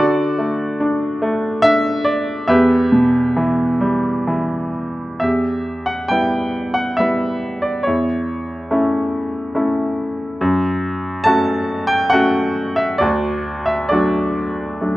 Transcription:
grand piano
Already playing: D3 F#4 A4 D5
0.38 A3
0.80 D4
1.22 A3
1.62 D4 E5
2.05 D5
2.48 E2 G4 B4 E5
2.92 B2
3.37 E3
3.81 G3
4.27 E3
5.20 E2 G4 E5
5.86 F#5
6.08 G3 B3 E4 G5
6.74 F#5
6.97 G3 B3 E4 E5
7.62 D5
7.83 E2 E4 C#5
8.71 A3 C#4 E4
9.55 A3 C#4 E4
10.41 F#2
11.24 A3 C#4 F#4 A5
11.87 G5
12.10 A3 C#4 F#4 F#5
12.76 E5
12.98 D2 F#4 D5
13.66 E5
13.89 F#3 A3 D4 F#4 D5
14.81 F#3 A3 D4

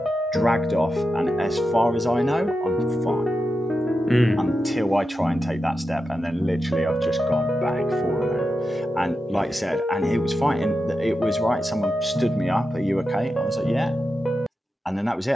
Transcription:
reed electric piano
0.06 D#5
0.34 F#2 E3 A#3 A#4
0.96 G#4
1.19 G#4
1.27 F#4
1.57 A#4
2.18 G#4
2.48 F#4
2.66 A#4
2.77 B2 A#3 D#4
3.09 G#4
3.26 F#4
3.70 D#4
3.87 E4
4.30 D#4
4.48 C#4
5.20 F#2 E3 A#3
6.40 F#2 E3 A#3
6.72 C#5
6.90 B4
7.02 C#5
7.19 D#5
7.31 B2 D#3 A#3 D#5
7.49 B4
7.61 F#4
7.79 G#4
7.92 F#4
8.09 A#4
8.22 B4
8.39 C#5
9.73 A#4
10.02 F#2 E3 A#3 G#4
10.62 C#5
11.22 D#5
11.83 D#5
12.15 B2 D#3 A#3
13.06 B4
13.36 C#5
13.65 B2 D#3 A#3
14.26 B4

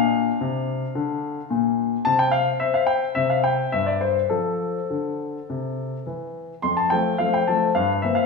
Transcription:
grand piano
Already playing: A#2 D4 F5
0.41 C3
0.95 D3
1.50 A#2
2.05 C3 C4 A5
2.19 G5
2.31 F5
2.60 C4 E5
2.74 F5
2.87 G5
3.15 C3 C4 E5
3.30 F5
3.44 G5
3.72 G2 E5
3.86 D5
4.01 C5
4.30 F3 C4 A4
4.90 D3
5.50 C3
6.06 E3
6.62 F2 C6
6.77 A5
6.90 F3 A3 C4 G5
7.18 F3 A3 C4 F5
7.34 G5
7.47 F3 A3 C4 A5
7.75 G2 F5
8.02 E3 A#3 C4 E5
8.15 F5

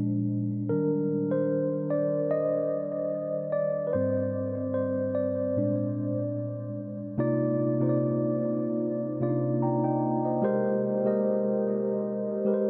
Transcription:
tine electric piano
Already playing: A#2 G#3 D4
0.69 D#3 G3 D4 A#4
1.31 C5
1.90 D5
2.31 D#5
3.52 D5
3.87 B4
3.93 G#2 G3 C4 C5
4.74 C5
5.15 D5
5.57 A#2 G#3 D4
7.18 C3 A#3 D#4 F4 D5
7.80 C3 A#3 D#4 F4 C5
7.89 D5
9.21 C3 A#3 D4 F4 D5
9.28 D#4
9.62 G5 A#5
9.84 D#5 G5
10.25 C5 D#5
10.42 G#3 G4 A#4 C5
11.05 G#3 G4 A#4 D#5
12.45 G#3 G4 A#4 B4
12.54 C5

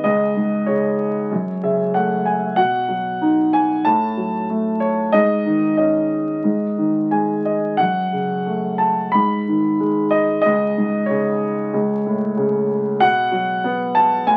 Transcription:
grand piano
0.04 C#2 D#5
0.36 G#2
0.66 C#3 C#5
1.32 F#2
1.63 C#3 E5
1.94 A3 F#5
2.25 G#5
2.56 B2 F#5
2.89 F#3
3.21 D#4
3.53 G#5
3.85 A2 A5
4.17 F#3
4.50 A3
4.80 C#5
5.12 G#2 D#5
5.46 D#3
5.77 C#4 D#5
6.44 G#2
6.77 D#3
7.11 G#3 G#5
7.45 D#5
7.77 F#2 F#5
8.13 C#3
8.46 A3
8.78 A5
9.12 G#2 B5
9.48 D#3
9.80 G#3
10.11 D#5
10.41 C#2 D#5
10.77 G#2
11.06 C#3 C#5
11.73 C#2
12.06 A2
12.37 C#3
13.00 B2 F#5
13.32 F#3
13.64 B3
13.95 A5
14.26 A2 G#5

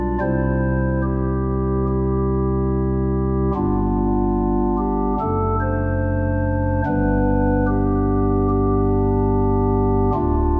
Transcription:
pipe organ
Already playing: B1 B2 G3 D4 F4 D5
0.20 C2 C3 G3 C4 E4 C5
1.03 G4
1.88 G4
3.55 G1 G2 G3 B3 D4 F4
4.79 G4
5.20 F#1 F#2 A3 D4 A4
5.60 C5
6.86 G1 G2 G3 B3 D4 B4
7.68 G4
8.50 G4
10.14 D1 D2 A3 D4 F4

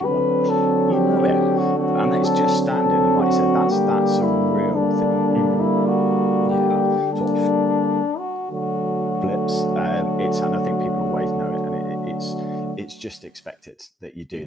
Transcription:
french horn
0.05 D3 F#3 C4 B4
0.50 A4
0.93 G4
1.58 F#4
1.78 F#3 C4 F#4
2.25 A4
2.70 F#3 C4 A4
3.21 F#4
3.69 D3 G3 A#3 G4
4.23 E4
4.74 G3 A#3 D4
5.60 E4
5.88 F#4
6.49 G4
7.12 G3 A#3 D4
8.19 F#4
8.52 D3 F#3 A3 F#4

